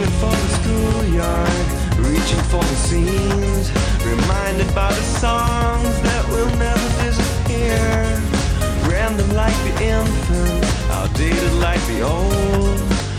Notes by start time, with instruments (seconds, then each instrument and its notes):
0.07 sub bass C#2, analog synth pad C#3 G#3 F4 G#4, supersaw synth F3 G#3 C#4 G#4 C#5, synth pluck C#5, kick, closed hi-hat, crash, impact, shaker
0.19 closed hi-hat, shaker
0.30 sub bass C#2, supersaw synth F3 G#3 C#4 G#4 C#5, synth pluck C#5, open hi-hat, shaker
0.42 closed hi-hat, shaker
0.54 kick, clap, closed hi-hat, shaker
0.65 sub bass C#2, supersaw synth F3 G#3 C#4 G#4 C#5, synth pluck C#5, closed hi-hat, shaker
0.77 open hi-hat, shaker
0.88 closed hi-hat, shaker
1.00 sub bass C#2, supersaw synth F3 G#3 C#4 G#4 C#5, synth pluck C#5, kick, closed hi-hat, shaker
1.11 closed hi-hat, shaker
1.23 sub bass C#2, supersaw synth F3 G#3 C#4 G#4 D#5, synth pluck D#5, open hi-hat, shaker
1.34 closed hi-hat, shaker
1.46 kick, clap, closed hi-hat, shaker
1.57 sub bass C#2, supersaw synth F3 G#3 C#4 G#4 C#5, synth pluck C#5, closed hi-hat, shaker
1.69 open hi-hat, shaker
1.81 closed hi-hat, shaker
1.92 sub bass G#1, analog synth pad C3 D#4 G#4, supersaw synth D#3 G#3 C4 G#4 C5, synth pluck C5, kick, closed hi-hat, shaker
2.04 clap, closed hi-hat, shaker
2.15 sub bass G#1, supersaw synth D#3 G#3 C4 G#4 C5, synth pluck C5, open hi-hat, shaker
2.27 closed hi-hat, shaker
2.38 kick, clap, closed hi-hat, shaker
2.50 sub bass G#1, supersaw synth D#3 G#3 C4 G#4 C5, synth pluck C5, closed hi-hat, shaker
2.61 open hi-hat, shaker
2.73 closed hi-hat, shaker
2.84 sub bass G#1, supersaw synth D#3 G#3 C4 G#4 C5, synth pluck C5, kick, closed hi-hat, shaker
2.96 closed hi-hat, shaker
3.07 sub bass G#1, supersaw synth D#3 G#3 C4 G#4 D#5, synth pluck D#5, open hi-hat, shaker
3.19 closed hi-hat, shaker
3.30 kick, clap, closed hi-hat, shaker
3.42 sub bass G#1, supersaw synth D#3 G#3 C4 G#4 C5, synth pluck C5, closed hi-hat, shaker
3.53 open hi-hat, shaker
3.65 closed hi-hat, shaker
3.76 sub bass A#1, analog synth pad C#3 A#3 F4 A#4, supersaw synth F3 A#3 C#4 A#4 C#5, synth pluck C#5, kick, closed hi-hat, shaker
3.88 closed hi-hat, shaker
3.99 sub bass A#1, supersaw synth F3 A#3 C#4 A#4 C#5, synth pluck C#5, open hi-hat, shaker
4.11 closed hi-hat, shaker
4.23 kick, clap, closed hi-hat, shaker
4.34 sub bass A#1, supersaw synth F3 A#3 C#4 A#4 C#5, synth pluck C#5, closed hi-hat, shaker
4.46 open hi-hat, shaker
4.57 closed hi-hat, shaker
4.69 sub bass A#1, supersaw synth F3 A#3 C#4 A#4 C#5, synth pluck C#5, kick, closed hi-hat, shaker
4.80 closed hi-hat, shaker
4.92 sub bass A#1, supersaw synth F3 A#3 C#4 A#4 D#5, synth pluck D#5, open hi-hat, shaker
5.04 closed hi-hat, shaker
5.15 kick, clap, closed hi-hat, shaker
5.27 sub bass A#1, supersaw synth F3 A#3 C#4 A#4 C#5, synth pluck C#5, closed hi-hat, shaker
5.38 open hi-hat, shaker
5.50 closed hi-hat, shaker
5.61 sub bass F#1, supersaw synth F#3 A#3 C#4 A#4 C#5, analog synth pad F#4, synth pluck C#5, kick, closed hi-hat, shaker
5.73 clap, closed hi-hat, shaker
5.84 sub bass F#1, supersaw synth F#3 A#3 C#4 A#4 C#5, synth pluck C#5, open hi-hat, shaker
5.96 closed hi-hat, shaker
6.07 kick, clap, closed hi-hat, shaker
6.19 sub bass F#1, supersaw synth F#3 A#3 C#4 A#4 C#5, synth pluck C#5, closed hi-hat, shaker
6.31 open hi-hat, shaker
6.42 closed hi-hat, shaker
6.53 sub bass F#1, supersaw synth F#3 A#3 C#4 A#4 C#5, synth pluck C#5, kick, closed hi-hat, shaker
6.65 closed hi-hat, shaker
6.77 sub bass F#1, supersaw synth F#3 A#3 C#4 A#4 D#5, synth pluck D#5, open hi-hat, shaker
6.88 closed hi-hat, shaker
7.00 kick, clap, closed hi-hat, shaker
7.11 sub bass F#2, supersaw synth F#3 A#3 C#4 A#4 C#5, synth pluck C#5, closed hi-hat, shaker
7.23 open hi-hat, shaker
7.34 closed hi-hat, shaker
7.46 sub bass C#2, supersaw synth F3 G#3 C#4 G#4 C#5, analog synth pad G#3 F4 G#4, synth pluck C#5, kick, closed hi-hat, shaker
7.57 closed hi-hat, shaker
7.69 sub bass C#2, supersaw synth F3 G#3 C#4 G#4 C#5, synth pluck C#5, open hi-hat, shaker
7.80 closed hi-hat, shaker
7.92 kick, clap, closed hi-hat, shaker
8.03 sub bass C#2, supersaw synth F3 G#3 C#4 G#4 C#5, synth pluck C#5, closed hi-hat, shaker
8.15 open hi-hat, shaker
8.27 closed hi-hat, shaker
8.38 sub bass C#2, supersaw synth F3 G#3 C#4 G#4 C#5, synth pluck C#5, kick, closed hi-hat, shaker
8.50 closed hi-hat, shaker
8.61 sub bass C#2, supersaw synth F3 G#3 C#4 G#4 D#5, synth pluck D#5, open hi-hat, shaker
8.73 closed hi-hat, shaker
8.84 kick, clap, closed hi-hat, shaker
8.96 sub bass C#2, supersaw synth F3 G#3 C#4 G#4 C#5, synth pluck C#5, closed hi-hat, shaker
9.07 open hi-hat, shaker
9.19 closed hi-hat, shaker
9.30 sub bass G#1, analog synth pad C3 D#4, supersaw synth D#3 G#3 C4 G#4 C5, synth pluck C5, kick, closed hi-hat, shaker
9.42 clap, closed hi-hat, shaker
9.53 sub bass G#1, supersaw synth D#3 G#3 C4 G#4 C5, synth pluck C5, open hi-hat, shaker
9.65 closed hi-hat, shaker
9.77 kick, clap, closed hi-hat, shaker
9.88 sub bass G#1, supersaw synth D#3 G#3 C4 G#4 C5, synth pluck C5, closed hi-hat, shaker
10.00 open hi-hat, shaker
10.11 closed hi-hat, shaker
10.23 sub bass G#1, supersaw synth D#3 G#3 C4 G#4 C5, synth pluck C5, kick, closed hi-hat, shaker
10.34 closed hi-hat, shaker
10.46 sub bass G#1, supersaw synth D#3 G#3 C4 G#4 D#5, synth pluck D#5, open hi-hat, shaker
10.57 closed hi-hat, shaker
10.69 kick, clap, closed hi-hat, shaker
10.80 sub bass G#2, supersaw synth D#3 G#3 C4 G#4 C5, synth pluck C5, closed hi-hat, shaker
10.92 open hi-hat, shaker
11.04 closed hi-hat, shaker
11.15 sub bass A#1, analog synth pad C#3 A#3 F4 A#4, supersaw synth F3 A#3 C#4 A#4 C#5, synth pluck C#5, kick, closed hi-hat, shaker
11.27 closed hi-hat, shaker
11.38 sub bass A#1, supersaw synth F3 A#3 C#4 A#4 C#5, synth pluck C#5, open hi-hat, shaker
11.50 closed hi-hat, shaker
11.61 kick, clap, closed hi-hat, shaker
11.73 sub bass A#1, supersaw synth F3 A#3 C#4 A#4 C#5, synth pluck C#5, closed hi-hat, shaker
11.84 open hi-hat, shaker
11.96 closed hi-hat, shaker
12.07 sub bass A#1, supersaw synth F3 A#3 C#4 A#4 C#5, synth pluck C#5, kick, closed hi-hat, shaker
12.19 closed hi-hat, shaker
12.30 sub bass A#1, supersaw synth F3 A#3 C#4 A#4 D#5, synth pluck D#5, open hi-hat, shaker
12.42 closed hi-hat, shaker
12.54 kick, clap, closed hi-hat, shaker
12.65 sub bass A#1, supersaw synth F3 A#3 C#4 A#4 C#5, synth pluck C#5, closed hi-hat, shaker
12.77 open hi-hat, shaker
12.88 closed hi-hat, shaker